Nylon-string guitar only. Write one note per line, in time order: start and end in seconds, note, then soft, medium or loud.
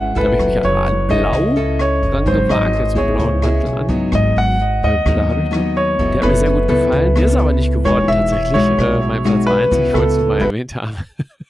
0.00 0.37 G#3 medium
0.00 0.12 C#4 medium
0.00 0.12 E4 medium
0.00 0.12 B4 medium
0.15 1.05 C#4 medium
0.15 1.05 E4 medium
0.15 1.06 A4 medium
0.40 1.30 F#3 soft
1.10 1.52 C#4 medium
1.10 1.52 E4 medium
1.10 1.53 A4 medium
1.33 2.24 C#3 medium
1.56 2.22 C#4 medium
1.56 2.22 E4 medium
1.56 2.22 A4 medium
2.26 3.17 G#2 soft
2.26 2.72 F#3 medium
2.26 2.72 C4 soft
2.26 2.72 D#4 medium
2.95 3.38 B3 medium
2.95 3.39 E4 medium
2.95 3.39 G#4 medium
3.18 4.10 C#3 medium
3.42 3.85 B3 soft
3.42 3.86 E4 medium
3.42 3.86 G#4 medium
3.89 4.57 F#3 medium
3.89 4.57 B3 medium
3.89 4.57 D#4 medium
4.12 5.03 G#2 medium
5.05 5.96 D#3 medium
5.05 5.49 F#3 soft
5.05 5.49 B3 medium
5.05 5.49 D#4 medium
5.51 5.96 F#3 medium
5.51 5.97 B3 medium
5.51 5.97 D#4 medium
5.99 6.90 F#3 medium
5.99 6.13 B3 soft
5.99 6.13 E4 soft
5.99 6.13 A4 medium
6.22 6.65 B3 medium
6.22 6.65 E4 medium
6.22 6.65 A4 medium
6.68 7.12 B3 medium
6.68 7.12 E4 medium
6.68 7.12 A4 medium
6.92 7.83 C#3 soft
7.16 7.82 B3 medium
7.16 7.82 E4 medium
7.16 7.82 A4 medium
7.84 8.76 E3 medium
7.84 8.31 G#3 medium
7.84 8.32 D#4 medium
7.84 8.32 F#4 medium
8.54 9.21 G#3 medium
8.54 9.21 D#4 medium
8.54 9.22 F#4 medium
8.77 9.69 B2 soft
9.24 9.55 G#3 medium
9.24 9.55 D#4 medium
9.24 9.55 F#4 medium
9.71 10.50 C#3 medium
9.71 10.18 B3 medium
9.71 10.18 E4 medium
9.71 10.18 F#4 medium
10.40 10.50 B3 medium
10.40 10.50 E4 medium
10.40 10.50 F#4 medium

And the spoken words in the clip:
da habe ich mich an, an Blau rangewagt, der hat so einen blauen Mantel an. Äh, Bilder habe ich noch. Der hat mir sehr gut gefallen. Der ist aber nicht geworden, tatsächlich, äh, mein Platz 1. Ich wollte es nur mal erwähnt haben.